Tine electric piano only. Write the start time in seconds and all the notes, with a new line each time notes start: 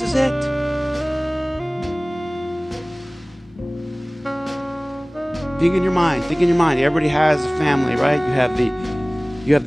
0.03 D#3 A#3
0.08 C4 D5
0.14 G4
1.77 F#3 A3
1.82 C4 D#4
1.88 F4
3.56 G#3 A#3 C5
3.60 C#4 F4
5.32 A#3 D#4
7.66 F#3 A#3 C#4 D#4 F5
8.78 F#3 A#3
8.83 C4 D#4
8.88 F5